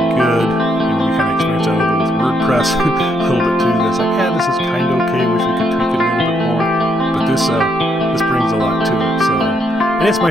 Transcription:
clean electric guitar
Already playing: E3 C4
0.00 A3
0.20 G4
0.40 A3
0.60 C4
0.80 A3
1.00 C4
1.19 G4
1.40 E3
1.60 A3
1.80 G4
2.00 A3
2.20 C4
2.40 A3
2.60 C4
2.80 G4
3.00 F3
3.20 A3
3.40 F4
3.60 A3
3.80 C4
4.00 A3
4.19 C4
4.39 F4
4.59 F3
4.79 A3
5.00 F4
5.19 A3
5.40 C4
5.60 A3
5.80 C4
6.00 F4
6.20 E3
6.40 A3
6.60 G4
6.80 A3
7.00 C4
7.20 A3
7.40 C4
7.60 G4
7.80 E3
8.01 A3
8.20 G4
8.40 A3
8.60 C4
8.80 A3
9.01 C4
9.20 G4
9.41 A3
9.60 A3
9.80 F4
10.00 A3
10.21 C4

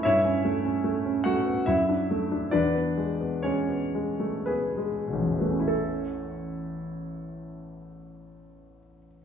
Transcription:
grand piano
0.03 G2 E4 C#5 E5
0.25 C#4
0.45 A3
0.65 C#4
0.84 A3
1.05 C#4
1.24 A3 F#4 F#5
1.46 B3
1.66 F#2 E4 E5
1.89 D4
2.11 A3
2.31 D4
2.51 E2 D4 B4 D5
2.75 B3
2.97 G#3
3.21 B3
3.43 G#3 C#4 C#5
3.69 B3
3.95 G#3
4.20 A3
4.46 B3 G#4 B4
4.77 G#3
5.08 B2
5.13 A1
5.22 E2
5.31 E3
5.39 A3 B3
5.51 C#4
5.60 E4
5.68 A4

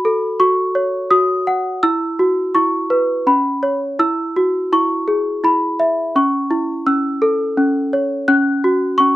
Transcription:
celesta
Already playing: F#4 B5
0.05 A4
0.40 F#4 C#6
0.75 C#5
1.11 F#4 D#6
1.47 F#5
1.83 E4 E6
2.19 F#4
2.55 E4 C#6
2.90 B4
3.27 C#4 B5
3.63 C#5
3.99 E4 E6
4.36 F#4
4.73 E4 C#6
5.08 G#4
5.44 E4 B5
5.80 E5
6.16 C#4 C#6
6.51 E4
6.87 C#4 E6
7.22 A4
7.57 C#4
7.93 C#5
8.28 C#4 F#6
8.64 F#4
8.98 C#4 C#6

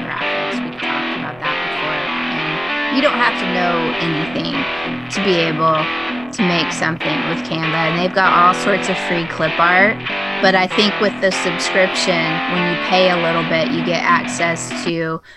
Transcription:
distorted electric guitar
Already playing: E2 B2
0.21 G2 D3 G3
0.51 E2 B2
0.82 E2 B2 E3
1.14 E2 B2
1.45 F2 C3 F3
1.76 F2 C3 F3
2.07 E2 B2 E3
2.38 F2 C3 F3
2.69 D3 A3 D4
3.00 E2 B2 E3
3.31 E2 B2 E3
3.93 G2 D3 G3
4.23 E2 B2
4.54 E2 B2 E3
4.85 E2 B2
5.16 G2 D3 G3
5.47 E2 B2
5.77 E2 B2 E3
6.08 E2 B2
6.39 F2 C3 F3
6.70 E2 B2
7.01 E2 B2 E3
7.32 E2 B2
7.63 A2 E3 A3
7.94 E2 B2
8.24 E2 B2 E3
8.86 G2 D3 G3
9.17 E2 B2
9.47 E2 B2 E3
9.78 E2 B2
10.10 G2 D3 G3
10.40 E2 B2
10.71 E2 B2 E3
11.02 E2 B2
11.32 F2 C3 F3
11.64 F2 C3 F3
11.94 E2 B2 E3
12.24 F2 C3 F3
12.56 D3 A3 D4
12.86 E2 B2 E3
13.17 E2 B2 E3
13.48 E2 B2
13.64 E2 B2
13.78 E2 B2
14.09 E2 B2
14.24 E2 B2
14.39 E2 B2
14.71 E2 B2
14.86 E2 B2

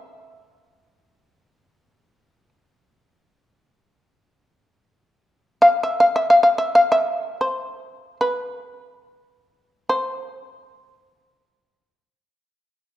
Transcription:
shamisen
Already playing: E5
5.62 F5
5.83 E5
6.00 F5
6.16 E5
6.30 F5
6.43 F5
6.58 E5
6.75 F5
6.92 E5
7.41 C5
8.21 B4
9.89 C5

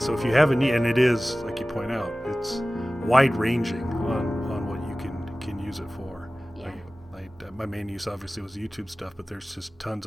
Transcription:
grand piano
Already playing: A#1 F2 A#3 D4
0.00 G#4
0.20 C5
0.42 A#4
0.62 D5
0.84 A#4
1.07 D5
1.29 A#4
1.51 D5
1.76 A#4
2.00 C5
2.25 G#4
2.49 A#3
2.75 F2
3.02 A#3
3.29 F2
3.56 A#3
3.82 F1
3.88 C2
3.94 F3
4.01 G#3
4.07 C4
4.14 D4

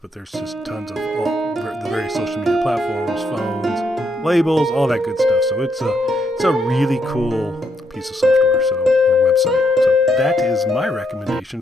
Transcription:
steel-string acoustic guitar
0.33 F3 D#4
0.66 D#4
0.96 G#4
1.25 C4 D#4
1.56 F4
1.85 G#4
2.15 F3 D#4
2.46 F4
2.77 G#4
3.07 F3 D#4
3.37 G3 F4
3.64 A3 F4
3.97 A#2 G#4
4.57 A#4
4.89 F3
5.19 C5
5.80 A#2 C5
6.08 A#4
6.40 A4
6.63 A#4
6.70 C3
7.02 D3
7.31 D#3
7.62 F3
7.94 A4
8.22 C5
8.54 F4
8.86 C5
9.44 F3 C5
9.77 C5
10.08 E5
10.28 F5
10.37 F4
10.69 D#5
11.26 C3 C4 E4 A#4

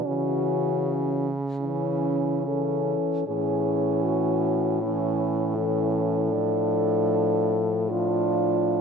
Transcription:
french horn
0.04 C#3 E3 C#4 F#4
1.60 E3 C#4 E4
2.46 E3 C#4 A4
3.26 A2 E3 C#4 G#4
4.04 F#4
4.82 E3 C#4 E4
5.55 E3 C#4 A4
5.91 A4
6.32 F3 D4
7.89 F3 D4 F4

